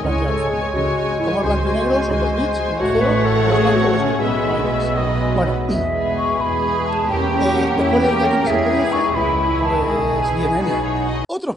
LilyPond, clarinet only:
\new Staff \with { instrumentName = "Clarinet" } { \time 6/8 \key gis \phrygian \tempo 4. = 86 e'8 a'8 gis'8 fis'4 e'8 | fis'2~ fis'8 r8 | \key e \major fis'8 b'8 a'8 gis'8 fis'8 cis'8 | b2~ b8 r8 |
r2. | r2. | r2. | r2. | }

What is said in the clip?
blanqueado el fondo. Como es blanco y negro, son dos bits, 1, 0, o es blanco o es negro, no hay más. Bueno, eh, después de ya tienes el PDF, pues vienen otros